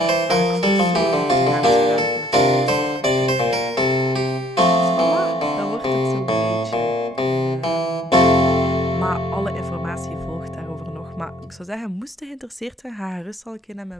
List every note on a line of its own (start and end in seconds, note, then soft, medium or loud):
0.00 0.21 E3 medium
0.09 0.30 C5 medium
0.30 0.54 F3 medium
0.30 0.63 A#4 medium
0.63 0.78 G3 medium
0.63 0.90 A4 medium
0.79 0.95 F3 medium
0.95 1.11 E3 medium
0.95 1.28 G4 medium
1.13 1.28 D3 medium
1.30 1.45 C3 medium
1.30 1.63 F4 medium
1.47 1.62 D3 medium
1.63 2.14 A#2 medium
1.63 1.96 A#3 medium
1.63 1.96 D4 medium
1.63 1.93 G4 medium
1.98 2.33 A4 medium
2.33 2.58 C3 medium
2.33 2.66 D4 medium
2.33 2.66 F4 medium
2.33 2.62 A#4 medium
2.68 2.93 D3 soft
2.68 2.98 C5 medium
3.04 3.30 C3 medium
3.04 3.24 D5 medium
3.29 3.52 C5 medium
3.40 3.67 A#2 soft
3.53 3.74 A#4 medium
3.77 4.35 C3 medium
3.77 4.11 A4 medium
4.16 4.57 G4 medium
4.57 4.87 F3 soft
4.57 7.14 A3 soft
4.57 7.14 C4 soft
4.57 6.79 F4 medium
4.99 5.29 E3 soft
5.41 5.72 D3 soft
5.84 6.16 C3 soft
6.28 6.61 A2 soft
6.73 7.05 A#2 soft
7.18 7.51 C3 soft
7.64 7.98 E3 soft
8.12 11.42 F2 medium
8.12 11.42 C3 soft
8.12 11.42 A3 soft
8.12 11.42 C4 soft
8.12 11.43 F4 soft
8.12 11.43 A4 soft